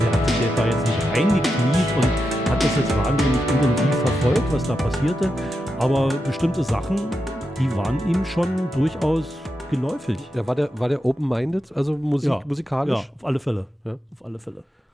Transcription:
Already playing: E2 B2 D3 E3 G#3 B3 E4
0.00 G#4 B4 D5 E5
0.13 G#1, kick, closed hi-hat
0.28 snare, closed hi-hat, tambourine, cowbell
0.42 closed hi-hat
0.57 B1 E4 G#4 B4 D5 E5, closed hi-hat
0.72 closed hi-hat
0.85 E2 B2 E3, closed hi-hat, cowbell
1.01 G#1, closed hi-hat
1.15 E4 G#4 B4 D5 E5, closed hi-hat
1.30 G1, closed hi-hat
1.44 F#5, snare, closed hi-hat, tambourine, cowbell
1.59 closed hi-hat
1.73 G#1 B2 E3 B4 G#5, open hi-hat
1.88 D5 B5, closed hi-hat
2.01 A1 A2 C#3 E3 G3 A3 E4 G4 A4 C#5 E5, kick, closed hi-hat, cowbell
2.06 A3
2.17 closed hi-hat
2.31 E4 G4 A4 C#5 E5, closed hi-hat
2.46 B1, kick, closed hi-hat
2.61 snare, closed hi-hat, tambourine, cowbell
2.75 A1, closed hi-hat
2.89 A2 E4 G4 A4 C#5 E5, kick, closed hi-hat
3.05 closed hi-hat
3.18 D2 D3 A3 B3 D4 F#4 A4 B4 D5, kick, snare, closed hi-hat, cowbell
3.34 closed hi-hat
3.47 D2 D4 F#4 A4 B4 D5, closed hi-hat, high tom
3.63 closed hi-hat
3.77 D3, closed hi-hat, mid tom, cowbell
3.91 D4 F#4 A4 B4 D5, closed hi-hat, mid tom
4.06 D2 A3 D4, closed hi-hat, floor tom
4.21 D#2, closed hi-hat, floor tom
4.35 E1 D3 E3 G3 B3 E4 G4 B4 D5, kick, closed hi-hat
4.50 closed hi-hat
4.64 closed hi-hat
4.79 G1 E4 G4 B4 D5, kick, closed hi-hat
4.94 cross-stick, closed hi-hat
5.08 closed hi-hat
5.23 B1, closed hi-hat
5.37 E4 G4 B4 D5, closed hi-hat
5.52 closed hi-hat
5.67 A1, closed hi-hat
5.81 E4 G4 B4 D5, closed hi-hat
5.96 G1, closed hi-hat
6.10 cross-stick, closed hi-hat
6.24 E4 G4 B4 D5, closed hi-hat
6.39 F1, closed hi-hat
6.54 closed hi-hat
6.68 F#1 C#3 F#3 A3 E4 F#4 A4 C#5, kick, closed hi-hat
6.83 closed hi-hat
6.97 closed hi-hat
7.11 A1 E4 F#4 A4 C#5, kick, closed hi-hat
7.27 cross-stick, closed hi-hat
7.41 F#1, closed hi-hat
7.56 F#2 B5, closed hi-hat
7.70 E4 F#4 A4 C#5, closed hi-hat
7.85 C#2 A5, kick, closed hi-hat
7.99 closed hi-hat
8.14 A1 E4 F#4 A4 C#5, kick, closed hi-hat
8.28 closed hi-hat
8.43 F#2 F#5, cross-stick, closed hi-hat
8.57 E4 F#4 A4 C#5, closed hi-hat
8.72 F#1 E5, closed hi-hat
8.87 D#1, closed hi-hat
9.01 D3 E3 G#3 B3 E4 G#4 B4 D5, kick, closed hi-hat
9.16 closed hi-hat
9.31 closed hi-hat
9.45 E4 G#4 B4 D5, kick, closed hi-hat
9.60 cross-stick, closed hi-hat
9.74 closed hi-hat
9.89 closed hi-hat
10.03 E4 G#4 B4 D5, closed hi-hat
10.18 closed hi-hat
10.33 closed hi-hat
10.46 E4 G#4 B4 D5, closed hi-hat
10.62 closed hi-hat
10.77 cross-stick, closed hi-hat
10.90 E4 G#4 B4 D5, closed hi-hat
11.06 closed hi-hat
11.20 closed hi-hat
11.34 A2 C#3 G3 A3 E4 G4 A4 C#5, kick, closed hi-hat
11.49 closed hi-hat
11.64 closed hi-hat
11.78 E4 G4 A4 C5, kick, closed hi-hat
11.86 C#5
11.93 cross-stick, closed hi-hat
12.07 closed hi-hat
12.22 kick, closed hi-hat
12.36 E4 G4 A4 C#5, closed hi-hat
12.51 kick, closed hi-hat, high tom
12.66 closed hi-hat, high tom
12.80 E4 G4 A4 C#5, closed hi-hat
12.95 closed hi-hat
13.10 closed hi-hat
13.24 E4 G4 A4 C#5, closed hi-hat, mid tom
13.39 closed hi-hat, floor tom
13.54 closed hi-hat, floor tom

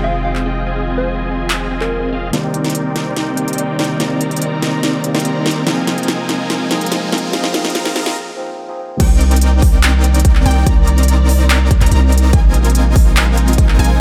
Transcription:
Already playing: F1 D#3 F3 G#3 C4 D#4 F4 G#4 D#5 G5
0.04 F5
0.25 F5
0.35 clap
0.46 C4 F4 G#4 D#5 G5
0.67 C4 F4 G#4 D#5 G#5
0.98 C5
1.50 finger snap, clap
1.71 C4 F4 G#4 D#5 G#5
1.81 A#4, clap
2.12 C4 F4 G#4 D#5 F5
2.31 C2 C3 D#3 A#3 C4 D#4 A#4 D5 G5, snare, closed hi-hat, riser
2.35 G4
2.54 closed hi-hat
2.64 snare, closed hi-hat
2.70 closed hi-hat
2.75 closed hi-hat
2.96 snare, closed hi-hat
3.16 snare, closed hi-hat
3.35 D#3 A#3 C4 D5, closed hi-hat
3.39 G4
3.48 closed hi-hat
3.53 closed hi-hat
3.58 closed hi-hat
3.79 C2 C4 D#4 A#4 D5 G5, snare, closed hi-hat
3.84 closed hi-hat
3.98 C2 D#3 A#3 C4 D#4 A#4 D5 A#5, snare, closed hi-hat
4.02 G4
4.21 closed hi-hat
4.31 closed hi-hat
4.36 closed hi-hat
4.42 closed hi-hat
4.62 snare, closed hi-hat
4.83 snare, closed hi-hat
5.02 D#3 A#3 C4 G4 D5, closed hi-hat
5.15 C2 C4 D#4 A#4 D5 A#5, snare, closed hi-hat
5.20 closed hi-hat
5.25 C2 C4 D#4 A#4 D5 A#5, closed hi-hat
5.46 snare, closed hi-hat
5.51 closed hi-hat
5.65 A#1 F3 G#3 A#3 C4 D#4 F4 A#4 D#5 G#5, snare, closed hi-hat
5.69 G#4
5.87 snare, closed hi-hat
5.98 closed hi-hat
6.03 closed hi-hat
6.08 snare, closed hi-hat
6.29 snare, closed hi-hat
6.50 snare, closed hi-hat
6.69 F3 A#3 C4 D#4, snare, closed hi-hat
6.73 G#4
6.81 closed hi-hat
6.86 closed hi-hat
6.92 snare, closed hi-hat
7.12 A#1 C4 F4 A#4 D#5 G#5, snare, closed hi-hat
7.18 closed hi-hat
7.31 A#1 F3 A#3 C4 D#4 F4 G#4 A#4 D#5 A#5, snare, closed hi-hat
7.44 snare
7.54 snare, closed hi-hat
7.65 snare, closed hi-hat
7.70 closed hi-hat
7.75 snare, closed hi-hat
7.85 snare
7.96 snare, closed hi-hat
8.06 snare
8.36 F3 A#3 C4 D#4 A#4
8.68 F3 A#3 C4 D#4 G#4
9.00 C2 C3 D#3 A#3 C4 D#4 A#4 D5 G5, kick, closed hi-hat, crash
9.21 closed hi-hat
9.31 closed hi-hat
9.36 closed hi-hat
9.41 closed hi-hat
9.62 kick, open hi-hat
9.83 clap, closed hi-hat
10.04 closed hi-hat
10.14 closed hi-hat
10.20 closed hi-hat
10.25 kick, closed hi-hat
10.35 clap
10.46 C2 C4 D#4 A#4 D5 G5, closed hi-hat
10.51 closed hi-hat
10.66 C2 C4 D#4 A#4 D5 A#5, kick, closed hi-hat
10.87 closed hi-hat
10.98 closed hi-hat
11.03 closed hi-hat
11.08 closed hi-hat
11.29 open hi-hat
11.50 clap, closed hi-hat
11.71 kick, closed hi-hat
11.81 C2 C4 D#4 A#4 D5 A#5, clap, closed hi-hat
11.86 closed hi-hat
11.91 C2 C4 D#4 A#4 D5 A#5, closed hi-hat
12.12 closed hi-hat
12.18 closed hi-hat
12.33 A#1 G#3 C4 D#4 F4 A#4 G#5, kick, closed hi-hat
12.54 closed hi-hat
12.65 closed hi-hat
12.70 closed hi-hat
12.75 closed hi-hat
12.96 kick, open hi-hat
13.17 clap, closed hi-hat
13.37 closed hi-hat
13.48 closed hi-hat
13.53 closed hi-hat
13.58 kick, closed hi-hat
13.69 clap
13.79 A#1 C4 F4 A#4 D#5 G#5, closed hi-hat
13.84 closed hi-hat

